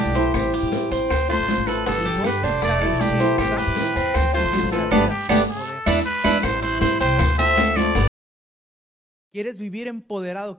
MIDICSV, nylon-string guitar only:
0, 0, Header, 1, 3, 480
1, 0, Start_track
1, 0, Key_signature, 0, "minor"
1, 0, Tempo, 380711
1, 429, Time_signature, 4, 2, 24, 8
1, 10183, End_track
2, 0, Start_track
2, 0, Title_t, "Nylon-string guitar"
2, 0, Program_c, 0, 24
2, 0, Note_on_c, 0, 50, 46
2, 0, Note_on_c, 0, 57, 45
2, 0, Note_on_c, 0, 59, 47
2, 0, Note_on_c, 0, 64, 48
2, 168, Note_off_c, 0, 64, 0
2, 178, Note_off_c, 0, 59, 0
2, 179, Note_off_c, 0, 50, 0
2, 183, Note_off_c, 0, 57, 0
2, 183, Note_on_c, 0, 64, 64
2, 193, Note_on_c, 0, 59, 65
2, 203, Note_on_c, 0, 57, 50
2, 416, Note_off_c, 0, 64, 0
2, 421, Note_off_c, 0, 59, 0
2, 426, Note_off_c, 0, 57, 0
2, 430, Note_on_c, 0, 52, 60
2, 435, Note_on_c, 0, 55, 64
2, 439, Note_on_c, 0, 60, 70
2, 446, Note_on_c, 0, 64, 72
2, 891, Note_off_c, 0, 52, 0
2, 898, Note_off_c, 0, 55, 0
2, 905, Note_off_c, 0, 60, 0
2, 906, Note_on_c, 0, 52, 51
2, 909, Note_off_c, 0, 64, 0
2, 913, Note_on_c, 0, 55, 50
2, 919, Note_on_c, 0, 60, 57
2, 922, Note_on_c, 0, 64, 54
2, 1374, Note_off_c, 0, 60, 0
2, 1379, Note_off_c, 0, 52, 0
2, 1382, Note_off_c, 0, 55, 0
2, 1387, Note_off_c, 0, 64, 0
2, 1621, Note_on_c, 0, 65, 67
2, 1632, Note_on_c, 0, 60, 54
2, 1639, Note_on_c, 0, 57, 53
2, 1856, Note_off_c, 0, 57, 0
2, 1857, Note_off_c, 0, 65, 0
2, 1862, Note_off_c, 0, 60, 0
2, 1864, Note_on_c, 0, 50, 47
2, 1872, Note_on_c, 0, 57, 46
2, 1877, Note_on_c, 0, 60, 52
2, 1884, Note_on_c, 0, 65, 51
2, 2090, Note_off_c, 0, 65, 0
2, 2097, Note_off_c, 0, 60, 0
2, 2098, Note_off_c, 0, 50, 0
2, 2102, Note_off_c, 0, 57, 0
2, 2105, Note_on_c, 0, 65, 69
2, 2113, Note_on_c, 0, 60, 57
2, 2124, Note_on_c, 0, 57, 51
2, 2339, Note_off_c, 0, 65, 0
2, 2342, Note_off_c, 0, 60, 0
2, 2345, Note_on_c, 0, 50, 68
2, 2348, Note_off_c, 0, 57, 0
2, 2353, Note_on_c, 0, 55, 66
2, 2357, Note_on_c, 0, 59, 68
2, 2365, Note_on_c, 0, 67, 71
2, 2809, Note_off_c, 0, 50, 0
2, 2816, Note_off_c, 0, 55, 0
2, 2822, Note_off_c, 0, 59, 0
2, 2824, Note_on_c, 0, 50, 51
2, 2829, Note_off_c, 0, 67, 0
2, 2831, Note_on_c, 0, 55, 54
2, 2837, Note_on_c, 0, 59, 52
2, 2842, Note_on_c, 0, 67, 56
2, 3295, Note_off_c, 0, 50, 0
2, 3302, Note_off_c, 0, 55, 0
2, 3302, Note_off_c, 0, 59, 0
2, 3308, Note_off_c, 0, 67, 0
2, 3547, Note_on_c, 0, 64, 65
2, 3559, Note_on_c, 0, 59, 61
2, 3568, Note_on_c, 0, 57, 59
2, 3780, Note_off_c, 0, 64, 0
2, 3782, Note_off_c, 0, 57, 0
2, 3786, Note_off_c, 0, 59, 0
2, 3790, Note_on_c, 0, 50, 42
2, 3797, Note_on_c, 0, 57, 52
2, 3802, Note_on_c, 0, 59, 47
2, 3807, Note_on_c, 0, 64, 54
2, 4017, Note_off_c, 0, 64, 0
2, 4022, Note_off_c, 0, 50, 0
2, 4026, Note_off_c, 0, 57, 0
2, 4028, Note_off_c, 0, 59, 0
2, 4032, Note_on_c, 0, 64, 61
2, 4042, Note_on_c, 0, 59, 56
2, 4050, Note_on_c, 0, 57, 55
2, 4263, Note_off_c, 0, 64, 0
2, 4266, Note_on_c, 0, 52, 59
2, 4268, Note_off_c, 0, 59, 0
2, 4269, Note_off_c, 0, 57, 0
2, 4274, Note_on_c, 0, 55, 66
2, 4280, Note_on_c, 0, 60, 73
2, 4285, Note_on_c, 0, 64, 72
2, 4740, Note_off_c, 0, 52, 0
2, 4744, Note_off_c, 0, 55, 0
2, 4747, Note_off_c, 0, 60, 0
2, 4750, Note_off_c, 0, 64, 0
2, 4760, Note_on_c, 0, 52, 53
2, 4765, Note_on_c, 0, 55, 56
2, 4767, Note_on_c, 0, 60, 52
2, 4774, Note_on_c, 0, 64, 52
2, 5224, Note_off_c, 0, 60, 0
2, 5227, Note_off_c, 0, 52, 0
2, 5230, Note_off_c, 0, 55, 0
2, 5234, Note_off_c, 0, 64, 0
2, 5476, Note_on_c, 0, 65, 61
2, 5484, Note_on_c, 0, 60, 62
2, 5494, Note_on_c, 0, 57, 57
2, 5705, Note_off_c, 0, 65, 0
2, 5710, Note_off_c, 0, 60, 0
2, 5712, Note_off_c, 0, 57, 0
2, 5718, Note_on_c, 0, 50, 51
2, 5727, Note_on_c, 0, 57, 48
2, 5732, Note_on_c, 0, 60, 49
2, 5736, Note_on_c, 0, 65, 49
2, 5941, Note_off_c, 0, 65, 0
2, 5946, Note_off_c, 0, 50, 0
2, 5951, Note_off_c, 0, 57, 0
2, 5954, Note_off_c, 0, 60, 0
2, 5956, Note_on_c, 0, 65, 64
2, 5967, Note_on_c, 0, 60, 63
2, 5974, Note_on_c, 0, 57, 50
2, 6186, Note_off_c, 0, 65, 0
2, 6188, Note_off_c, 0, 57, 0
2, 6191, Note_off_c, 0, 60, 0
2, 6200, Note_on_c, 0, 57, 85
2, 6206, Note_on_c, 0, 62, 85
2, 6213, Note_on_c, 0, 59, 84
2, 6353, Note_off_c, 0, 57, 0
2, 6354, Note_off_c, 0, 62, 0
2, 6355, Note_off_c, 0, 59, 0
2, 6680, Note_on_c, 0, 57, 92
2, 6687, Note_on_c, 0, 62, 96
2, 6691, Note_on_c, 0, 59, 96
2, 6834, Note_off_c, 0, 57, 0
2, 6834, Note_off_c, 0, 59, 0
2, 6834, Note_off_c, 0, 62, 0
2, 7394, Note_on_c, 0, 62, 91
2, 7398, Note_on_c, 0, 59, 93
2, 7401, Note_on_c, 0, 64, 92
2, 7548, Note_off_c, 0, 62, 0
2, 7549, Note_off_c, 0, 59, 0
2, 7549, Note_off_c, 0, 64, 0
2, 7870, Note_on_c, 0, 62, 88
2, 7876, Note_on_c, 0, 59, 85
2, 7882, Note_on_c, 0, 64, 88
2, 8027, Note_off_c, 0, 59, 0
2, 8027, Note_off_c, 0, 62, 0
2, 8027, Note_off_c, 0, 64, 0
2, 8108, Note_on_c, 0, 52, 65
2, 8115, Note_on_c, 0, 55, 63
2, 8120, Note_on_c, 0, 60, 74
2, 8125, Note_on_c, 0, 64, 74
2, 8568, Note_off_c, 0, 52, 0
2, 8576, Note_off_c, 0, 55, 0
2, 8583, Note_off_c, 0, 60, 0
2, 8583, Note_on_c, 0, 52, 52
2, 8586, Note_off_c, 0, 64, 0
2, 8591, Note_on_c, 0, 55, 51
2, 8598, Note_on_c, 0, 60, 54
2, 8602, Note_on_c, 0, 64, 54
2, 9058, Note_off_c, 0, 52, 0
2, 9062, Note_off_c, 0, 55, 0
2, 9063, Note_off_c, 0, 60, 0
2, 9067, Note_off_c, 0, 64, 0
2, 9308, Note_on_c, 0, 65, 66
2, 9320, Note_on_c, 0, 60, 67
2, 9328, Note_on_c, 0, 57, 62
2, 9541, Note_off_c, 0, 65, 0
2, 9545, Note_off_c, 0, 57, 0
2, 9546, Note_off_c, 0, 60, 0
2, 9555, Note_on_c, 0, 50, 47
2, 9560, Note_on_c, 0, 57, 49
2, 9567, Note_on_c, 0, 60, 53
2, 9569, Note_on_c, 0, 65, 54
2, 9777, Note_off_c, 0, 65, 0
2, 9784, Note_off_c, 0, 50, 0
2, 9786, Note_off_c, 0, 57, 0
2, 9790, Note_off_c, 0, 60, 0
2, 9792, Note_on_c, 0, 65, 67
2, 9805, Note_on_c, 0, 60, 63
2, 9813, Note_on_c, 0, 57, 55
2, 10022, Note_off_c, 0, 65, 0
2, 10029, Note_off_c, 0, 60, 0
2, 10030, Note_on_c, 0, 50, 67
2, 10031, Note_off_c, 0, 57, 0
2, 10036, Note_on_c, 0, 55, 74
2, 10042, Note_on_c, 0, 59, 69
2, 10046, Note_on_c, 0, 67, 78
2, 10183, Note_off_c, 0, 50, 0
2, 10183, Note_off_c, 0, 55, 0
2, 10183, Note_off_c, 0, 59, 0
2, 10183, Note_off_c, 0, 67, 0
2, 10183, End_track
3, 0, Start_track
3, 0, Title_t, "Muted nylon-string guitar strokes"
3, 1385, Note_on_c, 9, 29, 65
3, 1511, Note_off_c, 9, 29, 0
3, 3310, Note_on_c, 9, 29, 60
3, 3436, Note_off_c, 9, 29, 0
3, 5235, Note_on_c, 9, 29, 64
3, 5361, Note_off_c, 9, 29, 0
3, 9074, Note_on_c, 9, 29, 63
3, 9200, Note_off_c, 9, 29, 0
3, 10183, End_track
0, 0, End_of_file